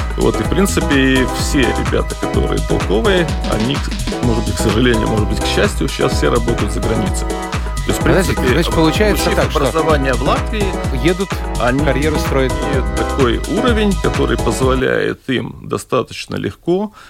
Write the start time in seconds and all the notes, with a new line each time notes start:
Already playing: D#5 B5
0.10 cross-stick, cabasa
0.21 F#1, open hi-hat, ride, cabasa
0.34 E3 E4 A4 C#5 F#5, closed hi-hat, cabasa
0.45 E1 E3 E4 B4 D#5 G#5, kick, closed hi-hat, cabasa
0.58 cabasa
0.68 E2, open hi-hat, ride, cabasa
0.81 B1 E3 E4 B4 D#5 G#5, cross-stick, closed hi-hat, cabasa
0.92 kick, clap, closed hi-hat, cabasa
1.05 cabasa
1.16 E1 C3 E4 B4 D#5 B5, kick, open hi-hat, ride, cabasa
1.28 C3 E4 B4 C5 G5, closed hi-hat, cabasa
1.39 kick, closed hi-hat, cabasa
1.52 C2, cabasa
1.63 C3 E4 B4 C5 G5, open hi-hat, ride, cabasa
1.75 closed hi-hat, cabasa
1.87 kick, clap, closed hi-hat, cabasa
1.99 cabasa
2.10 cross-stick, open hi-hat, ride, cabasa
2.23 C#3 E4 B4 D#5 F#5, closed hi-hat, cabasa
2.34 C#2 E4 B4 D#5 F#5, kick, closed hi-hat, cabasa
2.47 cabasa
2.57 G#1, open hi-hat, ride, cabasa
2.70 G#1 C#3 E4 B4 D#5 F#5, cross-stick, closed hi-hat, cabasa
2.81 kick, clap, closed hi-hat, cabasa
2.94 cabasa
3.05 F#1 F#3 E4 A4 C#5 G#5, kick, open hi-hat, ride, cabasa
3.17 F#3 E4 A4 C#5 F#5, closed hi-hat, cabasa
3.28 kick, snare, closed hi-hat, cabasa
3.41 snare, cabasa
3.52 F#1 F#3 E4 A4 C#5 F#5, open hi-hat, ride, cabasa
3.60 snare
3.65 closed hi-hat, cabasa
3.76 kick, snare, clap, open hi-hat, cabasa
3.88 snare, cabasa
3.99 E1, open hi-hat, ride, cabasa
4.07 snare
4.12 E3 E4 A4 C#5 F#5, closed hi-hat, cabasa
4.23 E1 E3 E4 B4 D#5 G#5 B5, kick, closed hi-hat, crash, cabasa
4.36 cabasa
4.47 E2, open hi-hat, ride, cabasa
4.59 B1 E3 E4 B4 D#5 G#5, cross-stick, closed hi-hat, cabasa
4.70 kick, clap, closed hi-hat, cabasa
4.83 cabasa
4.94 E1 C3 E4 B4 D#5 B5, kick, open hi-hat, ride, cabasa
5.06 C3 E4 B4 C5 G5, closed hi-hat, cabasa
5.17 kick, closed hi-hat, cabasa
5.30 C2, cabasa
5.41 C3 E4 B4 C5 G5, open hi-hat, ride, cabasa
5.54 closed hi-hat, cabasa
5.65 kick, clap, closed hi-hat, cabasa
5.78 cabasa
5.88 cross-stick, open hi-hat, ride, cabasa
6.01 C#3 E4 B4 D#5 F#5, closed hi-hat, cabasa
6.12 C#2 C#3 E4 B4 D#5 F#5, kick, closed hi-hat, cabasa
6.25 cabasa
6.35 G#1, open hi-hat, ride, cabasa
6.48 G#1 C#3 E4 B4 D#5 F#5, cross-stick, closed hi-hat, cabasa
6.59 kick, clap, closed hi-hat, cabasa
6.72 cabasa
6.83 F#1 F#3 E4 A4 C#5 G#5, kick, open hi-hat, ride, cabasa
6.95 F#3 E4 A4 C#5 F#5, closed hi-hat, cabasa
7.06 kick, closed hi-hat, cabasa
7.19 cabasa
7.30 F#3 E4 A4 C#5 F#5, open hi-hat, ride, cabasa
7.43 closed hi-hat, cabasa
7.54 kick, clap, open hi-hat, cabasa
7.66 cross-stick, cabasa
7.77 F#1, open hi-hat, ride, cabasa
7.90 E3 E4 A4 C#5 F#5, closed hi-hat, cabasa
8.01 E1 E3 E4 B4 D#5 G#5, kick, closed hi-hat, cabasa
8.14 cabasa
8.24 E2, open hi-hat, ride, cabasa
8.37 B1 E3 E4 B4 D#5 G#5, cross-stick, closed hi-hat, cabasa
8.48 kick, clap, closed hi-hat, cabasa
8.61 cabasa
8.72 E1 C3 E4 B4 D#5 B5, kick, open hi-hat, ride, cabasa
8.84 C3 E4 B4 C5 G5, closed hi-hat, cabasa
8.95 kick, closed hi-hat, cabasa
9.08 C2, cabasa
9.19 C3 E4 B4 C5 G5, open hi-hat, ride, cabasa
9.31 closed hi-hat, cabasa
9.42 kick, clap, closed hi-hat, cabasa
9.55 cabasa
9.66 cross-stick, open hi-hat, ride, cabasa
9.79 C#3 E4 B4 D#5 F#5, closed hi-hat, cabasa
9.90 C#2 C#3 E4 B4 D#5 F#5, kick, closed hi-hat, cabasa
10.02 cabasa
10.13 G#1, open hi-hat, ride, cabasa
10.26 G#1 C#3 E4 B4 D#5 F#5, cross-stick, closed hi-hat, cabasa
10.37 kick, clap, closed hi-hat, cabasa
10.50 cabasa
10.61 F#1 F#3 E4 A4 C#5 G#5, kick, open hi-hat, ride, cabasa
10.73 F#3 E4 A4 C#5 F#5, closed hi-hat, cabasa
10.84 kick, closed hi-hat, cabasa
10.97 cabasa
11.08 open hi-hat, ride, cabasa
11.20 closed hi-hat, cabasa
11.31 F#3 E4 A4 C#5 G#5, kick, clap, open hi-hat, cabasa
11.44 cross-stick, cabasa
11.55 F#1, open hi-hat, ride, cabasa
11.68 closed hi-hat, cabasa
11.79 E1 E3 E4 B4 D#5 G#5 B5, kick, closed hi-hat, cabasa
11.91 cabasa
12.02 E2, open hi-hat, ride, cabasa
12.15 B1 E3 E4 B4 D#5 G#5, cross-stick, closed hi-hat, cabasa
12.26 kick, clap, closed hi-hat, cabasa
12.39 cabasa
12.50 E1 C3 E4 B4 D#5 B5, kick, open hi-hat, ride, cabasa
12.62 C3 E4 B4 C5 G5, closed hi-hat, cabasa
12.73 kick, closed hi-hat, cabasa
12.86 C2, cabasa
12.97 C3 E4 B4 C5 G5, open hi-hat, ride, cabasa
13.09 closed hi-hat, cabasa
13.20 kick, clap, closed hi-hat, cabasa
13.33 cabasa
13.44 cross-stick, open hi-hat, ride, cabasa
13.57 C#3 E4 B4 D#5 F#5, closed hi-hat, cabasa
13.68 C#2 C#3 E4 B4 D#5 F#5, kick, closed hi-hat, cabasa
13.80 cabasa
13.91 G#1, open hi-hat, ride, cabasa
14.04 G#1 C#3 E4 B4 D#5 F#5, cross-stick, closed hi-hat, cabasa
14.15 kick, clap, closed hi-hat, cabasa
14.28 cabasa
14.39 F#1 F#3 E4 A4 C#5 G#5, kick, open hi-hat, ride, cabasa
14.51 F#3 E4 A4 C#5 F#5, closed hi-hat, cabasa
14.62 kick, closed hi-hat, cabasa
14.75 cabasa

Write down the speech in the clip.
Вот, и, в принципе, все ребята, которые толковые, они, может быть, к сожалению, может быть, к счастью, сейчас все работают за границей. То есть, в принципе, Подождите, значит, получается так, образование в Латвии, едут, они карьеру строят имеют туда. такой уровень, который позволяет им достаточно легко